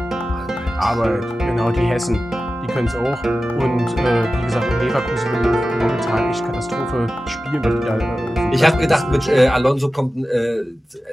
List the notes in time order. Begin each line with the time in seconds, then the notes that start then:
Already playing: F3 D5 F5 A5
0.11 C4, calabash click
0.21 calabash click
0.29 calabash thump
0.39 calabash click
0.49 C4 C5
0.57 calabash click
0.66 F5, calabash thump, calabash click
0.85 F5, calabash click
0.94 calabash click
1.03 A#2, calabash thump
1.22 D5, calabash click
1.31 calabash click
1.40 F3, calabash thump
1.58 A5
1.67 calabash click
1.76 F3, calabash thump, calabash click
2.03 calabash click
2.12 F5, calabash thump
2.32 C4
2.39 calabash click
2.48 calabash thump, calabash click
2.69 C4 C5
2.76 calabash click
2.86 F5, calabash thump
3.05 F5
3.13 calabash click
3.22 A#2, calabash thump, calabash click
3.31 calabash click
3.42 D5
3.50 calabash click
3.60 F3, calabash thump
3.79 A5
3.87 calabash click
3.96 F3 A5, calabash thump, calabash click
4.06 G5
4.15 F5
4.23 E5, calabash click
4.33 D5, calabash thump
4.43 E5
4.52 C4 D5
4.61 C5, calabash click
4.69 A#4, calabash thump, calabash click
4.80 C5
4.89 C4 A#4
4.96 C5, calabash click
5.06 A#4, calabash thump
5.16 A4
5.26 G4
5.33 F4, calabash click
5.43 A#2 G4, calabash thump, calabash click
5.52 A4, calabash click
5.62 G4
5.70 F4, calabash click
5.80 F3 E4, calabash thump
5.89 D4
5.99 E4
6.07 F4, calabash click
6.16 F3, calabash thump, calabash click
6.44 calabash click
6.53 F5, calabash thump
6.72 C4
6.80 calabash click
6.89 calabash thump, calabash click
7.08 C4
7.17 calabash click
7.26 F5, calabash thump
7.45 F5
7.54 calabash click
7.63 A#2, calabash thump, calabash click
7.73 calabash click
7.82 D5
7.91 calabash click
8.00 F3, calabash thump
8.18 A5
8.27 calabash click
8.36 F3, calabash thump
8.46 calabash click
8.55 calabash click
8.64 calabash click
8.73 F5, calabash thump, calabash click
8.83 calabash click
8.91 C4, calabash click
9.02 calabash click
9.11 calabash thump
9.20 calabash click
9.28 C4 C5
9.38 calabash click
9.46 F5, calabash thump, calabash click
9.56 calabash click
9.65 F5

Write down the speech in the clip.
Arbeit. Arbeit, genau, die Hessen, die können es auch. Und äh, wie gesagt, auch Leverkusen, wenn die auch momentan echt Katastrophe spielen, was die da äh, Ich habe gedacht, bringen, mit ist, äh, Alonso kommt äh,